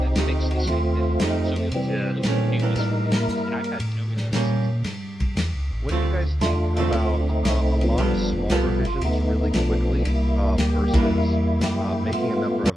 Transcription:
0.00 0.14 C2 medium
0.00 0.64 C4 medium
0.00 0.65 D#4 medium
0.00 0.12 G4 medium
0.15 0.66 D2 medium
0.15 0.49 F3 soft
0.15 0.49 A3 medium
0.15 0.49 D#4 medium
0.15 0.49 G4 medium
0.15 snare medium
0.15 hi-hat pedal medium
0.15 ride medium
0.51 0.68 F#4 loud
0.51 ride soft
0.67 1.18 D#2 medium
0.67 1.69 A3 medium
0.67 1.56 C4 medium
0.67 1.22 F4 loud
0.67 ride medium
1.20 1.71 F2 medium
1.20 1.53 F3 medium
1.20 1.53 A3 medium
1.20 1.54 D#4 medium
1.20 1.54 G4 medium
1.20 snare medium
1.20 hi-hat pedal medium
1.20 ride medium
1.56 1.73 C4 medium
1.56 ride soft
1.71 2.22 C3 medium
1.71 2.74 E3 medium
1.71 2.58 C4 medium
1.71 ride medium
1.76 2.74 G3 medium
2.23 2.75 A#2 medium
2.23 2.57 D#3 medium
2.23 2.58 A3 medium
2.23 2.58 C#4 medium
2.23 snare medium
2.23 hi-hat pedal medium
2.23 ride medium
2.59 3.06 E3 medium
2.59 3.07 A#3 medium
2.59 2.78 C4 medium
2.59 ride soft
2.63 3.07 D4 medium
2.76 3.27 A2 medium
2.76 3.13 G3 medium
2.76 3.11 D#4 medium
2.76 3.78 A#4 medium
2.76 ride medium
3.12 3.78 G3 medium
3.12 3.77 A#3 medium
3.12 3.62 E4 medium
3.12 snare medium
3.12 ride medium
3.28 3.79 G2 medium
3.28 hi-hat pedal medium
3.64 ride soft
3.80 4.31 A2 medium
3.80 ride medium
4.17 snare soft
4.32 4.83 A#2 medium
4.32 4.66 G3 medium
4.32 4.66 A#3 medium
4.32 4.66 C#4 medium
4.32 snare medium
4.32 hi-hat pedal medium
4.32 ride medium
4.84 5.35 G2 medium
4.84 snare soft
4.84 ride medium
5.20 kick medium
5.20 ride soft
5.36 5.54 E2 medium
5.36 snare medium
5.36 hi-hat pedal medium
5.36 ride medium
5.55 5.72 C#2 medium
5.71 5.88 A1 medium
5.89 6.40 D2 medium
5.89 6.22 D3 medium
5.89 6.23 A3 medium
5.89 6.23 C4 medium
5.89 6.23 F4 medium
5.89 ride medium
6.40 6.91 E2 medium
6.40 6.93 A3 medium
6.40 6.95 D4 medium
6.40 6.93 F4 medium
6.40 snare medium
6.40 hi-hat pedal medium
6.40 ride medium
6.77 6.92 D3 medium
6.77 6.93 A3 medium
6.77 6.93 C4 medium
6.77 6.93 F4 medium
6.77 ride soft
6.92 7.43 D2 medium
6.92 7.29 A3 medium
6.92 7.30 C4 medium
6.92 7.21 F4 loud
6.92 ride medium
7.20 7.30 D4 medium
7.30 7.94 A3 medium
7.30 7.94 C4 medium
7.30 7.83 D#4 medium
7.44 7.95 C2 medium
7.44 snare medium
7.44 hi-hat pedal medium
7.44 ride medium
7.81 8.82 F3 medium
7.81 8.82 B3 medium
7.81 8.47 D4 medium
7.81 ride soft
7.96 8.14 B1 medium
7.96 8.31 G3 medium
7.96 8.30 B3 medium
7.96 8.31 F4 medium
7.96 8.31 A4 medium
7.96 ride medium
8.15 8.32 G1 medium
8.32 8.48 F1 medium
8.49 8.66 C2 medium
8.49 8.82 G3 medium
8.49 8.83 B3 medium
8.49 8.83 F4 medium
8.49 8.83 A4 medium
8.49 snare medium
8.49 hi-hat pedal medium
8.49 ride medium
8.68 8.85 B1 medium
8.76 8.86 E4 medium
8.84 9.00 G1 medium
8.84 9.03 F4 medium
8.84 ride soft
9.01 9.52 D2 medium
9.01 10.03 A3 medium
9.01 9.54 B3 medium
9.01 ride medium
9.05 9.40 D#4 medium
9.41 9.56 D#4 medium
9.54 10.04 B1 medium
9.54 10.03 F3 medium
9.54 10.03 B3 medium
9.54 10.08 D4 medium
9.54 snare medium
9.54 hi-hat pedal medium
9.54 ride medium
10.05 10.56 C2 medium
10.05 10.94 G3 medium
10.05 10.94 A#3 medium
10.05 10.55 E4 medium
10.05 ride medium
10.57 10.91 D2 medium
10.57 10.96 G4 medium
10.57 snare medium
10.57 hi-hat pedal medium
10.57 ride medium
10.93 11.02 D2 soft
10.93 11.08 E3 medium
10.93 11.95 G3 medium
10.93 11.09 A#3 medium
10.93 11.62 A#3 medium
10.93 11.09 D4 medium
10.93 11.62 E4 loud
10.93 kick medium
10.93 ride medium
11.09 11.60 E2 medium
11.61 12.12 F#2 medium
11.61 12.11 A#3 medium
11.61 12.11 E4 medium
11.61 12.11 G4 medium
11.61 snare medium
11.61 hi-hat pedal medium
11.61 ride medium
12.12 12.64 G2 medium
12.12 12.70 A3 medium
12.12 12.70 B3 medium
12.12 12.70 F4 medium
12.12 ride medium
12.65 12.70 F2 medium
12.65 12.70 G3 medium
12.65 12.70 B3 medium
12.65 12.70 F4 medium
12.65 12.70 A4 medium
12.65 snare medium
12.65 hi-hat pedal medium
12.65 ride medium

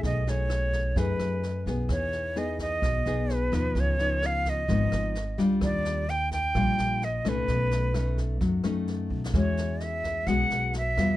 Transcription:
0.00 0.92 B1 medium
0.00 0.94 B2 soft
0.00 0.23 A3 medium
0.00 0.23 D#4 soft
0.00 0.23 G#4 medium
0.00 kick medium
0.00 snare soft
0.05 0.31 D#5 medium
0.27 0.93 A3 medium
0.27 0.93 D#4 medium
0.27 0.93 G#4 medium
0.27 0.99 C#5 medium
0.27 snare soft
0.50 cross-stick medium
0.50 snare soft
0.73 kick soft
0.73 snare soft
0.96 1.18 F#2 medium
0.96 1.87 F#2 soft
0.96 1.43 A3 soft
0.96 1.43 D#4 soft
0.96 1.43 G#4 medium
0.96 1.67 B4 medium
0.96 kick soft
0.96 snare soft
1.19 1.63 F#2 medium
1.19 cross-stick medium
1.19 snare soft
1.43 snare soft
1.66 1.88 B1 medium
1.66 2.33 B3 medium
1.66 2.33 D#4 soft
1.66 2.33 G#4 medium
1.66 kick soft
1.66 snare soft
1.89 2.78 E2 medium
1.89 2.80 E3 soft
1.89 2.40 C#5 medium
1.89 kick soft
1.89 cross-stick medium
1.89 snare soft
2.13 snare soft
2.36 3.02 B3 medium
2.36 3.02 D#4 soft
2.36 3.03 G#4 soft
2.36 2.60 D#5 medium
2.36 snare soft
2.59 3.35 D#5 medium
2.59 kick soft
2.59 snare soft
2.82 3.04 B1 medium
2.82 3.73 B2 medium
2.82 kick soft
2.82 cross-stick medium
2.82 snare soft
3.06 3.49 B1 medium
3.06 3.49 B3 medium
3.06 3.49 D#4 medium
3.06 3.49 G#4 medium
3.06 snare soft
3.29 snare soft
3.34 3.81 B4 medium
3.52 3.74 D#2 medium
3.52 3.95 F3 medium
3.52 3.95 B3 medium
3.52 3.96 D#4 medium
3.52 kick soft
3.52 cross-stick medium
3.52 snare soft
3.75 4.65 C#2 medium
3.75 4.67 C#3 soft
3.75 kick medium
3.75 snare soft
3.80 4.27 C#5 medium
3.99 4.66 F3 medium
3.99 4.66 B3 medium
3.99 4.66 D#4 medium
3.99 snare soft
4.23 4.51 F5 medium
4.23 cross-stick medium
4.23 snare soft
4.45 kick soft
4.45 snare soft
4.49 5.41 D#5 medium
4.68 4.90 G#1 medium
4.68 5.60 G#2 soft
4.68 5.15 F3 soft
4.68 5.16 B3 soft
4.68 5.16 D#4 medium
4.68 kick soft
4.68 snare soft
4.92 5.36 G#1 medium
4.92 cross-stick medium
4.92 snare soft
5.15 snare soft
5.38 5.60 C#2 medium
5.38 6.05 G3 medium
5.38 6.05 D4 medium
5.38 6.05 F4 medium
5.38 kick soft
5.38 snare soft
5.61 6.51 D#2 medium
5.61 6.53 D#3 soft
5.61 6.11 D5 medium
5.61 kick medium
5.61 cross-stick medium
5.61 snare soft
5.85 snare soft
6.08 6.32 G5 medium
6.08 snare soft
6.31 7.06 G5 medium
6.31 kick soft
6.31 snare soft
6.55 6.77 A#1 medium
6.55 7.46 A#2 soft
6.55 7.02 G3 medium
6.55 7.02 D4 soft
6.55 7.02 F4 medium
6.55 kick medium
6.55 cross-stick soft
6.55 snare soft
6.78 7.22 A#1 medium
6.78 snare soft
7.02 7.30 D#5 medium
7.02 snare soft
7.25 7.47 C2 medium
7.25 7.91 A3 medium
7.25 7.92 C#4 medium
7.25 7.92 D#4 medium
7.25 8.20 B4 medium
7.25 kick soft
7.25 cross-stick medium
7.25 snare soft
7.48 8.37 B1 medium
7.48 8.40 B2 soft
7.48 kick medium
7.48 snare soft
7.71 snare soft
7.94 8.61 A3 soft
7.94 8.61 C#4 medium
7.94 8.61 D#4 medium
7.94 cross-stick medium
7.94 snare soft
8.18 kick soft
8.18 snare soft
8.41 8.63 F#2 medium
8.41 9.32 F#3 medium
8.41 kick medium
8.41 snare soft
8.64 9.08 F#2 medium
8.64 9.31 A3 medium
8.64 9.31 C#4 medium
8.64 9.31 D#4 medium
8.64 cross-stick medium
8.64 snare soft
8.88 snare soft
9.10 9.32 B1 medium
9.10 kick soft
9.26 snare soft
9.33 10.23 E2 medium
9.33 10.25 E3 soft
9.33 10.24 G#3 soft
9.33 10.24 C#4 soft
9.33 10.24 F#4 soft
9.33 9.85 C#5 medium
9.33 kick medium
9.33 cross-stick medium
9.33 snare soft
9.57 snare soft
9.80 10.29 E5 medium
9.80 snare soft
10.04 kick soft
10.04 snare soft
10.27 10.49 B1 medium
10.27 11.16 B2 soft
10.27 10.74 G#3 soft
10.27 10.74 C#4 soft
10.27 10.74 F#4 medium
10.27 10.74 F#5 medium
10.27 kick soft
10.27 cross-stick medium
10.27 snare soft
10.50 10.94 B1 medium
10.50 snare soft
10.73 snare soft
10.78 11.16 E5 medium
10.97 11.16 E2 medium
10.97 11.16 G3 medium
10.97 11.16 B3 medium
10.97 11.16 F4 medium
10.97 kick soft
10.97 cross-stick medium
10.97 snare soft

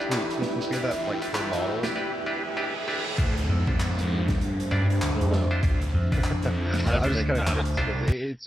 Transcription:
0.00 0.10 G2 loud
0.00 0.27 D4 medium
0.00 0.71 D4 medium
0.00 0.71 E4 medium
0.00 1.92 E4 medium
0.00 1.96 E4 medium
0.00 0.71 G4 medium
0.00 1.92 G4 medium
0.00 0.71 B4 medium
0.00 1.96 B4 medium
0.00 1.92 D5 medium
0.00 1.96 E5 medium
0.00 1.96 G5 medium
0.00 riser medium
0.12 clap loud
0.12 closed hi-hat loud
0.12 shekere medium
0.30 closed hi-hat medium
0.30 shekere soft
0.42 snare medium
0.61 shekere medium
0.72 1.02 E2 loud
0.72 0.90 D4 medium
0.72 0.90 E4 medium
0.72 0.90 G4 medium
0.72 0.90 B4 medium
0.72 kick loud
0.72 closed hi-hat medium
0.72 shekere medium
0.91 closed hi-hat medium
0.91 shekere soft
1.04 1.50 G2 loud
1.22 1.32 D4 medium
1.22 1.32 E4 medium
1.22 1.32 G4 medium
1.22 1.32 B4 medium
1.22 kick loud
1.22 closed hi-hat medium
1.22 shekere medium
1.34 1.51 D4 medium
1.34 1.51 E4 medium
1.34 1.51 G4 medium
1.34 1.51 B4 medium
1.34 clap loud
1.34 closed hi-hat medium
1.34 shekere medium
1.52 1.81 E2 loud
1.52 closed hi-hat medium
1.52 shekere soft
1.83 1.94 D4 medium
1.83 1.94 E4 medium
1.83 1.94 G4 medium
1.83 1.94 B4 medium
1.83 snare soft
1.83 closed hi-hat medium
1.83 shekere medium
1.96 2.12 D4 medium
1.96 2.12 E4 medium
1.96 2.12 G4 medium
1.96 2.12 B4 medium
1.96 reverse cymbal medium
2.26 2.43 D4 medium
2.26 2.43 E4 medium
2.26 2.43 G4 medium
2.26 2.43 B4 medium
2.57 2.73 D4 medium
2.57 2.74 E4 medium
2.57 2.74 G4 medium
2.57 2.74 B4 medium
2.88 3.04 D4 medium
2.88 3.04 E4 medium
2.88 3.04 G4 medium
2.88 3.04 B4 medium
3.18 3.47 D2 loud
3.18 3.35 D4 medium
3.18 8.04 D4 medium
3.18 3.35 E4 medium
3.18 3.35 F4 medium
3.18 3.35 C5 medium
3.18 8.04 C5 medium
3.18 8.04 E5 medium
3.18 kick loud
3.18 closed hi-hat medium
3.18 crash loud
3.18 downlifter medium
3.37 closed hi-hat medium
3.49 3.95 F2 loud
3.67 4.68 D4 medium
3.67 4.68 E4 medium
3.67 4.68 F4 medium
3.67 4.68 C5 medium
3.67 kick loud
3.80 clap loud
3.80 closed hi-hat medium
3.98 4.39 F2 loud
3.98 closed hi-hat medium
4.28 kick loud
4.28 snare medium
4.28 closed hi-hat medium
4.41 closed hi-hat medium
4.60 closed hi-hat medium
4.71 5.00 G2 loud
4.71 4.88 D4 medium
4.71 4.88 E4 medium
4.71 4.88 F4 medium
4.71 4.88 D5 loud
4.90 closed hi-hat medium
5.02 5.18 D2 medium
5.02 clap loud
5.02 closed hi-hat loud
5.21 5.61 F2 loud
5.21 closed hi-hat medium
5.33 snare medium
5.51 5.61 D4 loud
5.51 5.61 E4 medium
5.51 5.61 F4 medium
5.51 5.61 C5 loud
5.63 5.92 D2 loud
5.63 5.80 D4 medium
5.63 5.80 E4 medium
5.63 5.80 F4 medium
5.63 5.80 C5 medium
5.63 kick loud
5.63 closed hi-hat medium
5.82 closed hi-hat medium
5.94 6.40 F2 medium
6.12 6.32 D4 medium
6.12 6.32 E4 medium
6.12 6.32 F4 medium
6.12 6.32 B4 loud
6.12 kick loud
6.12 closed hi-hat medium
6.14 closed hi-hat soft
6.20 clap loud
6.20 closed hi-hat soft
6.25 closed hi-hat medium
6.42 6.84 F2 loud
6.42 closed hi-hat medium
6.74 snare medium
6.74 closed hi-hat medium
6.85 7.45 D2 medium
6.85 kick medium
6.85 closed hi-hat medium
7.03 7.74 D4 medium
7.03 7.74 E4 medium
7.03 7.74 F4 medium
7.03 7.74 C5 medium
7.03 closed hi-hat medium
7.35 closed hi-hat soft
7.47 7.75 D2 medium
7.47 clap loud
7.47 closed hi-hat loud
7.65 closed hi-hat medium
7.77 8.06 C2 loud
7.77 8.05 D4 loud
7.77 8.05 E4 medium
7.77 8.05 F4 medium
7.77 8.05 C5 loud
8.08 8.12 E2 loud
8.08 8.12 D4 medium
8.08 8.12 E4 medium
8.08 8.12 G4 medium
8.08 8.12 B4 medium
8.08 8.12 D5 medium
8.08 kick loud
8.08 closed hi-hat medium

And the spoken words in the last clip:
Can you can you configure that like per model? Mm, you, I don't know. I am just kind of curious because it's